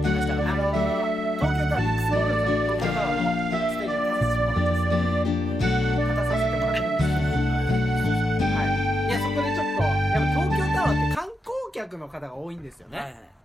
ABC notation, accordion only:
X:1
M:4/4
L:1/8
Q:1/4=86
K:G
V:1 name="Accordion"
f d e2 f a d2 | =f2 e d4 z | f d e2 f2 f2 | g2 b a g2 a2 |]